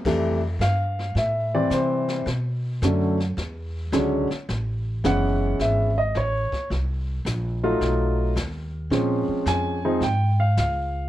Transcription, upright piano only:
0, 0, Header, 1, 2, 480
1, 0, Start_track
1, 0, Tempo, 554017
1, 44, Time_signature, 4, 2, 24, 8
1, 9604, End_track
2, 0, Start_track
2, 0, Title_t, "Upright piano"
2, 0, Program_c, 0, 0
2, 52, Note_on_c, 0, 55, 51
2, 53, Note_on_c, 0, 48, 56
2, 53, Note_on_c, 0, 57, 61
2, 56, Note_on_c, 0, 52, 52
2, 340, Note_off_c, 0, 55, 0
2, 341, Note_off_c, 0, 48, 0
2, 341, Note_off_c, 0, 57, 0
2, 342, Note_off_c, 0, 52, 0
2, 533, Note_on_c, 0, 77, 73
2, 976, Note_off_c, 0, 77, 0
2, 1022, Note_on_c, 0, 76, 63
2, 1329, Note_off_c, 0, 76, 0
2, 1339, Note_on_c, 0, 52, 52
2, 1339, Note_on_c, 0, 55, 50
2, 1340, Note_on_c, 0, 74, 76
2, 1341, Note_on_c, 0, 48, 55
2, 1343, Note_on_c, 0, 60, 59
2, 1487, Note_off_c, 0, 74, 0
2, 1503, Note_on_c, 0, 72, 66
2, 1940, Note_off_c, 0, 52, 0
2, 1940, Note_off_c, 0, 55, 0
2, 1941, Note_off_c, 0, 48, 0
2, 1942, Note_off_c, 0, 60, 0
2, 1942, Note_off_c, 0, 72, 0
2, 2461, Note_on_c, 0, 50, 50
2, 2462, Note_on_c, 0, 54, 45
2, 2462, Note_on_c, 0, 57, 49
2, 2464, Note_on_c, 0, 61, 54
2, 2745, Note_off_c, 0, 50, 0
2, 2745, Note_off_c, 0, 54, 0
2, 2746, Note_off_c, 0, 57, 0
2, 2747, Note_off_c, 0, 61, 0
2, 3401, Note_on_c, 0, 54, 55
2, 3407, Note_on_c, 0, 56, 53
2, 3409, Note_on_c, 0, 50, 58
2, 3409, Note_on_c, 0, 61, 64
2, 3695, Note_off_c, 0, 54, 0
2, 3698, Note_off_c, 0, 56, 0
2, 3698, Note_off_c, 0, 61, 0
2, 3699, Note_off_c, 0, 50, 0
2, 4366, Note_on_c, 0, 59, 50
2, 4372, Note_on_c, 0, 52, 53
2, 4372, Note_on_c, 0, 56, 48
2, 4377, Note_on_c, 0, 61, 62
2, 4386, Note_on_c, 0, 78, 82
2, 4822, Note_off_c, 0, 78, 0
2, 4866, Note_on_c, 0, 76, 66
2, 5104, Note_off_c, 0, 59, 0
2, 5107, Note_off_c, 0, 52, 0
2, 5107, Note_off_c, 0, 56, 0
2, 5110, Note_off_c, 0, 61, 0
2, 5169, Note_off_c, 0, 76, 0
2, 5181, Note_on_c, 0, 75, 71
2, 5326, Note_off_c, 0, 75, 0
2, 5349, Note_on_c, 0, 73, 70
2, 5784, Note_off_c, 0, 73, 0
2, 6615, Note_on_c, 0, 63, 55
2, 6616, Note_on_c, 0, 54, 60
2, 6618, Note_on_c, 0, 57, 53
2, 6618, Note_on_c, 0, 65, 67
2, 7216, Note_off_c, 0, 63, 0
2, 7217, Note_off_c, 0, 54, 0
2, 7217, Note_off_c, 0, 57, 0
2, 7217, Note_off_c, 0, 65, 0
2, 7722, Note_on_c, 0, 60, 48
2, 7723, Note_on_c, 0, 56, 47
2, 7726, Note_on_c, 0, 61, 58
2, 7728, Note_on_c, 0, 53, 52
2, 8210, Note_on_c, 0, 80, 79
2, 8461, Note_off_c, 0, 60, 0
2, 8462, Note_off_c, 0, 56, 0
2, 8463, Note_off_c, 0, 61, 0
2, 8464, Note_off_c, 0, 53, 0
2, 8533, Note_on_c, 0, 53, 58
2, 8534, Note_on_c, 0, 60, 56
2, 8534, Note_on_c, 0, 63, 65
2, 8535, Note_on_c, 0, 56, 54
2, 8653, Note_off_c, 0, 80, 0
2, 8670, Note_off_c, 0, 53, 0
2, 8671, Note_off_c, 0, 56, 0
2, 8671, Note_off_c, 0, 60, 0
2, 8671, Note_off_c, 0, 63, 0
2, 8693, Note_on_c, 0, 79, 79
2, 9002, Note_off_c, 0, 79, 0
2, 9008, Note_on_c, 0, 77, 70
2, 9159, Note_off_c, 0, 77, 0
2, 9178, Note_on_c, 0, 77, 65
2, 9604, Note_off_c, 0, 77, 0
2, 9604, End_track
0, 0, End_of_file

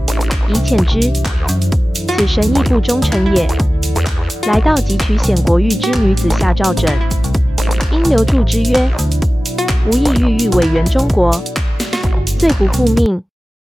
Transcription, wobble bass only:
0, 0, Header, 1, 2, 480
1, 0, Start_track
1, 0, Tempo, 468750
1, 803, Time_signature, 4, 2, 24, 8
1, 13374, End_track
2, 0, Start_track
2, 0, Title_t, "Wobble bass"
2, 0, Program_c, 0, 39
2, 83, Note_on_c, 0, 33, 96
2, 546, Note_off_c, 0, 33, 0
2, 802, Note_on_c, 0, 38, 93
2, 914, Note_off_c, 0, 38, 0
2, 1283, Note_on_c, 0, 38, 99
2, 1506, Note_off_c, 0, 38, 0
2, 2615, Note_on_c, 0, 38, 98
2, 2834, Note_off_c, 0, 38, 0
2, 3575, Note_on_c, 0, 38, 95
2, 3666, Note_off_c, 0, 38, 0
2, 4054, Note_on_c, 0, 40, 104
2, 4385, Note_off_c, 0, 40, 0
2, 4642, Note_on_c, 0, 33, 98
2, 4754, Note_off_c, 0, 33, 0
2, 5122, Note_on_c, 0, 33, 97
2, 5345, Note_off_c, 0, 33, 0
2, 6454, Note_on_c, 0, 33, 94
2, 6674, Note_off_c, 0, 33, 0
2, 7763, Note_on_c, 0, 33, 100
2, 8226, Note_off_c, 0, 33, 0
2, 8483, Note_on_c, 0, 35, 96
2, 8594, Note_off_c, 0, 35, 0
2, 8963, Note_on_c, 0, 35, 105
2, 9186, Note_off_c, 0, 35, 0
2, 10295, Note_on_c, 0, 35, 95
2, 10514, Note_off_c, 0, 35, 0
2, 12323, Note_on_c, 0, 33, 96
2, 12435, Note_off_c, 0, 33, 0
2, 12803, Note_on_c, 0, 33, 99
2, 13026, Note_off_c, 0, 33, 0
2, 13374, End_track
0, 0, End_of_file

